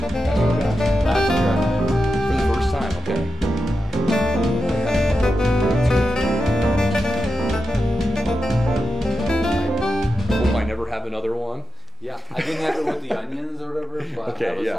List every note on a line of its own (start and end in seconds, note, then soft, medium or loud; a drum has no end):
0.02 0.06 A#3 medium
0.02 0.07 D4 medium
0.09 0.35 C2 medium
0.09 ride medium
0.13 0.28 A3 medium
0.13 0.30 C4 loud
0.25 0.54 A3 medium
0.25 0.55 D4 medium
0.25 kick medium
0.25 crash medium
0.35 0.60 A#1 medium
0.35 0.50 F3 medium
0.35 0.50 A3 medium
0.35 0.50 C4 medium
0.35 0.50 D#4 medium
0.35 0.50 G4 medium
0.35 hi-hat pedal medium
0.50 0.62 C4 medium
0.50 0.62 D#4 medium
0.50 ride soft
0.61 0.86 A1 medium
0.61 0.70 A3 medium
0.61 0.70 C4 medium
0.61 ride medium
0.69 snare soft
0.77 1.01 A3 medium
0.77 1.02 D4 loud
0.77 snare soft
0.86 1.11 G1 medium
0.86 hi-hat pedal soft
0.86 ride medium
1.00 1.12 C4 medium
1.00 kick medium
1.00 ride medium
1.05 1.13 D#4 medium
1.11 1.36 F1 medium
1.11 1.27 D#4 medium
1.11 1.27 G4 loud
1.11 ride medium
1.27 1.61 F3 medium
1.27 1.61 A3 medium
1.27 1.62 C4 medium
1.27 1.52 C4 medium
1.27 1.61 D#4 medium
1.27 1.52 F4 medium
1.27 1.62 G4 medium
1.36 1.62 G1 medium
1.36 hi-hat pedal medium
1.36 ride medium
1.56 1.92 C4 medium
1.56 1.93 D#4 medium
1.62 1.88 A1 medium
1.62 ride medium
1.78 1.87 F3 medium
1.78 1.87 A3 medium
1.78 1.88 C4 medium
1.78 1.88 D#4 medium
1.78 1.88 G4 medium
1.88 2.13 A#1 medium
1.88 2.15 D#4 medium
1.88 2.92 G4 medium
1.88 hi-hat pedal medium
1.88 ride medium
2.04 ride medium
2.13 2.39 C2 medium
2.13 ride medium
2.29 kick medium
2.38 2.64 D2 medium
2.38 snare soft
2.38 hi-hat pedal medium
2.38 ride medium
2.54 kick medium
2.54 ride medium
2.65 2.90 E2 medium
2.80 snare soft
2.90 3.15 F2 medium
2.90 hi-hat pedal medium
2.90 ride medium
3.06 3.15 E3 medium
3.06 3.15 G3 medium
3.06 3.16 A#3 medium
3.06 3.16 D4 medium
3.06 3.16 G4 medium
3.06 ride medium
3.16 3.41 E2 medium
3.16 ride medium
3.41 3.66 D2 medium
3.41 3.67 E3 medium
3.41 3.68 G3 medium
3.41 3.68 A#3 medium
3.41 3.68 D4 medium
3.41 3.68 G4 medium
3.41 hi-hat pedal medium
3.41 ride medium
3.57 ride soft
3.67 3.92 A1 medium
3.67 ride medium
3.93 4.18 C2 medium
3.93 4.06 F3 medium
3.93 4.06 A3 medium
3.93 4.06 C4 medium
3.93 4.07 C#4 medium
3.93 4.07 G4 medium
3.93 hi-hat pedal medium
3.93 ride medium
4.08 4.38 A3 loud
4.08 4.37 D4 loud
4.08 snare medium
4.08 ride medium
4.19 4.43 D2 medium
4.33 4.43 F3 medium
4.33 4.63 F3 medium
4.33 4.43 A3 medium
4.33 4.62 A#3 medium
4.33 4.43 C4 medium
4.33 4.43 D4 medium
4.33 4.43 E4 medium
4.43 4.57 C2 medium
4.43 hi-hat pedal medium
4.43 ride medium
4.59 4.86 A3 medium
4.59 4.88 C4 medium
4.59 muted upright bass stroke soft
4.69 4.94 A1 medium
4.69 ride medium
4.86 5.12 A3 medium
4.86 5.14 D4 loud
4.94 5.18 F1 medium
4.94 snare soft
4.94 hi-hat pedal medium
4.94 ride medium
5.09 5.21 A3 medium
5.09 5.21 C4 medium
5.09 kick medium
5.09 ride medium
5.19 5.43 G1 medium
5.19 5.58 G3 medium
5.19 5.58 A3 medium
5.19 5.58 B3 medium
5.19 5.58 D4 medium
5.19 5.58 F4 medium
5.19 ride medium
5.23 5.29 G3 medium
5.23 5.29 B3 loud
5.38 5.76 G3 medium
5.38 5.76 B3 loud
5.44 5.69 A1 loud
5.44 hi-hat pedal medium
5.44 ride medium
5.60 5.70 G3 medium
5.60 5.70 A3 medium
5.60 5.70 B3 medium
5.60 5.70 D4 medium
5.60 5.70 E4 medium
5.60 ride medium
5.70 5.95 B1 medium
5.70 ride medium
5.74 5.88 B3 medium
5.74 5.87 D4 medium
5.86 6.11 G3 medium
5.86 kick medium
5.86 crash medium
5.90 6.12 B3 loud
5.96 6.21 D2 medium
5.96 hi-hat pedal medium
6.15 6.41 G3 medium
6.15 6.42 C4 loud
6.21 6.46 C2 medium
6.21 6.59 G3 medium
6.21 6.59 A#3 medium
6.21 6.59 C4 medium
6.21 6.60 D4 medium
6.21 6.60 E4 medium
6.21 ride medium
6.39 6.74 A#3 medium
6.39 6.75 D4 medium
6.46 6.72 A2 loud
6.46 hi-hat pedal medium
6.46 ride medium
6.62 6.72 G3 medium
6.62 6.72 A#3 medium
6.62 6.72 C4 medium
6.62 6.72 D4 medium
6.62 6.72 G4 loud
6.62 kick medium
6.62 ride medium
6.73 6.97 G2 medium
6.73 6.88 A#3 medium
6.73 6.89 D4 loud
6.81 snare soft
6.90 6.95 A#3 medium
6.90 snare soft
6.94 7.23 F2 loud
6.94 6.97 D4 medium
6.94 hi-hat pedal medium
6.94 ride medium
7.03 7.28 A#3 medium
7.03 7.28 D4 medium
7.07 snare soft
7.14 snare soft
7.14 ride medium
7.23 7.48 E2 medium
7.23 7.51 G3 medium
7.23 7.51 C4 loud
7.23 ride medium
7.38 7.48 G3 medium
7.38 7.48 A#3 medium
7.38 7.48 D4 medium
7.38 7.48 E4 medium
7.38 7.48 G4 medium
7.49 7.73 D2 medium
7.49 hi-hat pedal medium
7.49 ride medium
7.53 7.59 E3 medium
7.53 7.59 A3 medium
7.64 7.78 A#3 medium
7.64 7.80 D4 medium
7.64 ride soft
7.73 7.98 A1 medium
7.73 8.16 G3 medium
7.73 ride medium
7.78 8.16 A#3 medium
7.99 8.24 C#2 medium
7.99 hi-hat pedal medium
7.99 ride medium
8.15 8.21 A#3 medium
8.15 8.21 D4 medium
8.15 ride soft
8.24 8.49 D2 medium
8.24 8.33 F3 medium
8.24 8.34 A#3 medium
8.24 8.63 C4 medium
8.24 8.63 E4 medium
8.24 8.63 F4 soft
8.24 8.64 A4 medium
8.24 ride medium
8.40 8.69 A3 medium
8.40 8.69 C4 medium
8.50 8.75 A#1 medium
8.50 hi-hat pedal medium
8.50 ride medium
8.66 8.78 A#3 medium
8.66 8.75 C4 medium
8.66 8.75 D4 medium
8.66 8.79 D4 medium
8.66 8.76 F4 medium
8.66 8.76 A4 medium
8.76 9.00 C2 medium
8.76 9.01 G3 medium
8.76 9.03 A#3 medium
8.76 ride medium
9.01 9.26 C#2 medium
9.01 9.20 G3 medium
9.01 9.21 C4 medium
9.01 hi-hat pedal soft
9.01 ride medium
9.10 snare soft
9.18 9.28 A#3 medium
9.18 9.28 D4 medium
9.18 snare soft
9.26 9.52 D2 medium
9.26 9.65 C4 medium
9.26 9.43 C4 medium
9.26 9.65 E4 medium
9.26 9.42 E4 loud
9.26 9.65 F4 medium
9.26 9.66 A4 medium
9.26 ride medium
9.42 9.67 D4 medium
9.42 9.67 F4 medium
9.42 snare medium
9.51 9.77 F2 medium
9.51 hi-hat pedal medium
9.51 ride medium
9.68 9.77 C4 medium
9.68 9.77 D4 medium
9.68 9.77 F4 medium
9.68 9.78 C5 medium
9.77 10.03 G2 medium
9.77 10.03 D4 medium
9.77 10.03 G4 medium
9.77 ride soft
10.02 10.12 A#2 medium
10.02 hi-hat pedal medium
10.02 ride medium
10.12 10.20 G2 soft
10.18 10.28 F2 medium
10.18 snare soft
10.29 10.37 C2 medium
10.29 10.38 A3 medium
10.29 10.38 A#3 medium
10.29 10.39 D4 medium
10.29 10.39 E4 medium
10.29 10.39 A4 medium
10.29 10.39 C5 medium
10.29 kick medium
10.29 snare medium
10.43 10.54 C2 medium
10.43 10.53 A3 medium
10.43 10.53 A#3 medium
10.43 10.53 D4 medium
10.43 10.53 E4 medium
10.43 10.54 A4 medium
10.43 10.55 C5 medium
10.43 kick medium
10.43 snare medium
10.43 crash medium